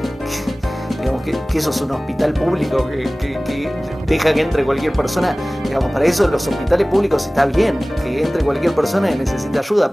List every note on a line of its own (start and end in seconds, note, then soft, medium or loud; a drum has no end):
0.00 0.14 B1 medium
0.00 0.62 E3 medium
0.00 0.61 G#3 medium
0.00 0.60 C4 soft
0.00 4.05 C4 medium
0.00 0.60 D4 medium
0.00 0.62 D4 medium
0.00 0.10 E4 medium
0.00 0.10 G#4 medium
0.00 0.10 A#4 medium
0.00 snare loud
0.00 closed hi-hat medium
0.20 0.43 G#1 medium
0.20 0.49 D4 medium
0.20 0.49 E4 medium
0.20 0.49 G#4 medium
0.20 0.49 C5 medium
0.20 closed hi-hat medium
0.46 0.61 A#1 medium
0.46 snare loud
0.46 closed hi-hat medium
0.63 1.00 A1 loud
0.63 1.29 A2 medium
0.63 1.29 G3 soft
0.63 2.34 G3 medium
0.63 2.34 A3 medium
0.63 1.30 C4 soft
0.63 0.86 D#4 medium
0.63 2.34 D#4 medium
0.63 1.30 D#4 soft
0.63 0.86 G4 medium
0.63 0.86 A4 medium
0.63 0.86 C5 medium
0.63 kick loud
0.63 closed hi-hat medium
0.90 snare loud
0.90 closed hi-hat medium
0.98 1.16 D#4 medium
0.98 1.16 G4 medium
0.98 1.16 A4 medium
0.98 1.16 D#5 medium
1.06 1.43 C2 medium
1.06 kick medium
1.06 closed hi-hat medium
1.32 1.47 D#4 medium
1.32 1.47 G4 medium
1.32 1.47 A4 medium
1.32 1.47 C5 medium
1.32 snare loud
1.32 closed hi-hat medium
1.49 1.86 D#2 medium
1.49 kick medium
1.49 closed hi-hat medium
1.63 1.82 D#4 medium
1.63 1.82 G4 medium
1.63 1.82 A4 medium
1.63 1.82 C5 medium
1.76 snare loud
1.76 closed hi-hat medium
1.92 2.15 D2 medium
1.92 2.21 D#4 medium
1.92 2.22 G4 medium
1.92 2.22 A4 medium
1.92 2.22 D#5 medium
1.92 closed hi-hat medium
2.18 2.33 C2 medium
2.18 snare loud
2.18 closed hi-hat medium
2.35 2.72 D2 loud
2.35 4.06 D3 medium
2.35 3.01 D3 medium
2.35 4.04 F#3 soft
2.35 4.06 F#3 medium
2.35 4.04 C4 soft
2.35 2.58 D#4 medium
2.35 4.06 D#4 medium
2.35 4.04 D#4 medium
2.35 2.58 F#4 medium
2.35 2.59 C5 medium
2.35 2.59 D5 medium
2.35 kick loud
2.35 closed hi-hat medium
2.62 snare loud
2.62 closed hi-hat medium
2.70 2.88 D#4 medium
2.70 2.88 F#4 medium
2.70 2.89 C5 medium
2.70 2.88 D#5 medium
2.78 3.15 C2 medium
2.78 kick medium
2.78 closed hi-hat medium
3.04 3.19 D#4 medium
3.04 3.19 F#4 medium
3.04 3.19 C5 medium
3.04 3.20 D#5 medium
3.04 snare loud
3.04 closed hi-hat medium
3.21 3.58 A1 medium
3.21 kick medium
3.21 closed hi-hat medium
3.34 3.54 D#4 medium
3.34 3.54 F#4 medium
3.34 3.54 C5 medium
3.34 3.54 D#5 medium
3.49 snare loud
3.49 closed hi-hat medium
3.64 3.87 A#1 medium
3.64 3.94 D#4 medium
3.64 3.94 F#4 medium
3.64 3.94 C5 medium
3.64 3.94 D#5 medium
3.64 snare soft
3.79 high tom medium
3.91 4.05 C2 medium
3.91 mid tom medium
4.00 floor tom medium
4.07 4.45 G1 loud
4.07 4.74 G2 medium
4.07 4.94 F3 medium
4.07 4.94 G3 medium
4.07 4.74 A3 medium
4.07 4.91 A#3 soft
4.07 4.77 D4 medium
4.07 4.31 F4 medium
4.07 4.75 F4 medium
4.07 4.31 G4 medium
4.07 4.49 G4 medium
4.07 4.31 A4 medium
4.07 4.94 A4 medium
4.07 4.31 A#4 medium
4.07 kick loud
4.07 crash medium
4.35 snare loud
4.35 closed hi-hat medium
4.42 4.61 F4 medium
4.42 4.61 G4 medium
4.42 4.61 A4 medium
4.42 4.61 C5 medium
4.51 4.88 A1 medium
4.51 kick medium
4.51 closed hi-hat medium
4.77 4.94 C4 medium
4.77 4.94 D4 medium
4.77 4.92 F4 medium
4.77 4.92 G4 medium
4.77 5.61 G#4 medium
4.77 4.92 A4 medium
4.77 4.93 C5 medium
4.77 snare loud
4.77 closed hi-hat medium
4.94 5.31 A#1 medium
4.94 5.60 A#2 medium
4.94 5.80 D3 medium
4.94 5.77 G#3 soft
4.94 5.80 G#3 medium
4.94 5.80 C4 medium
4.94 5.77 C4 soft
4.94 5.77 D4 soft
4.94 5.77 G4 soft
4.94 kick loud
4.94 closed hi-hat medium
5.08 5.27 D4 medium
5.08 5.27 G4 medium
5.08 5.27 G#4 medium
5.08 5.27 C5 medium
5.21 snare loud
5.21 closed hi-hat medium
5.37 5.60 D2 medium
5.37 5.67 D4 medium
5.37 5.67 G4 medium
5.37 5.67 G#4 medium
5.37 5.67 C5 medium
5.37 closed hi-hat medium
5.64 5.78 G#1 loud
5.64 5.72 C5 medium
5.64 snare loud
5.64 closed hi-hat medium
5.80 6.17 G1 medium
5.80 6.47 G2 medium
5.80 6.63 D#3 medium
5.80 7.52 F3 medium
5.80 9.23 G3 medium
5.80 6.07 D4 medium
5.80 9.59 D4 medium
5.80 6.04 D#4 medium
5.80 6.04 F4 medium
5.80 6.04 G4 medium
5.80 6.63 A#4 medium
5.80 6.04 D5 medium
5.80 kick loud
5.80 closed hi-hat medium
6.07 6.64 F3 soft
6.07 6.64 G3 soft
6.07 6.65 D4 medium
6.07 snare loud
6.07 closed hi-hat medium
6.16 6.34 D#4 medium
6.16 6.34 F4 medium
6.16 6.34 G4 medium
6.16 6.34 A4 medium
6.24 6.61 A1 medium
6.24 kick medium
6.24 closed hi-hat medium
6.50 6.65 D#4 medium
6.50 6.65 F4 medium
6.50 6.65 G4 medium
6.50 6.65 A#4 medium
6.50 snare loud
6.50 closed hi-hat medium
6.67 7.10 G1 medium
6.67 kick medium
6.67 closed hi-hat medium
6.80 7.00 D#4 medium
6.80 7.00 F4 medium
6.80 7.00 G4 medium
6.80 7.00 A4 medium
6.94 snare loud
6.94 closed hi-hat medium
7.10 7.33 F1 medium
7.10 7.40 D#4 medium
7.10 7.40 F4 medium
7.10 7.40 G4 medium
7.10 7.40 C5 medium
7.10 closed hi-hat medium
7.37 7.51 C#2 medium
7.37 snare loud
7.37 closed hi-hat medium
7.53 7.91 C2 loud
7.53 8.20 C3 medium
7.53 9.25 A#3 medium
7.53 9.23 A#3 soft
7.53 9.25 C4 medium
7.53 9.23 D4 medium
7.53 9.23 D#4 soft
7.53 7.77 D#4 medium
7.53 7.77 A#4 medium
7.53 7.77 C5 medium
7.53 7.77 D5 medium
7.53 kick loud
7.53 closed hi-hat medium
7.80 snare loud
7.80 closed hi-hat medium
7.90 8.07 D#4 medium
7.90 8.07 A#4 medium
7.90 8.07 C5 medium
7.90 8.07 D5 medium
7.97 8.34 D2 medium
7.97 kick medium
7.97 closed hi-hat medium
8.23 8.38 D#4 medium
8.23 8.38 A#4 medium
8.23 8.38 C5 medium
8.23 8.39 D5 medium
8.23 snare loud
8.23 closed hi-hat medium
8.40 8.77 D#2 medium
8.40 kick loud
8.40 closed hi-hat medium
8.54 8.73 D#4 medium
8.54 8.73 A#4 medium
8.54 8.73 C5 medium
8.54 8.73 D5 medium
8.67 snare loud
8.67 closed hi-hat medium
8.83 9.06 G2 medium
8.83 9.12 D#4 medium
8.83 9.12 A#4 medium
8.83 9.13 C5 medium
8.83 9.13 F5 medium
8.83 closed hi-hat medium
9.09 9.24 D#2 medium
9.09 snare loud
9.09 closed hi-hat medium
9.26 9.59 D2 loud
9.26 9.59 D3 medium
9.26 9.59 G3 medium
9.26 9.59 G3 soft
9.26 9.59 A3 medium
9.26 9.59 A3 soft
9.26 9.59 C4 medium
9.26 9.49 G4 medium
9.26 9.50 A4 medium
9.26 9.50 C5 medium
9.26 9.50 D5 loud
9.26 kick loud
9.26 closed hi-hat medium
9.53 snare loud
9.53 closed hi-hat medium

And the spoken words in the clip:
digamos, que, eso es un hospital público que, deja que entre cualquier persona. Digamos, para eso los hospitales públicos está bien, que entre cualquier persona que necesita ayuda,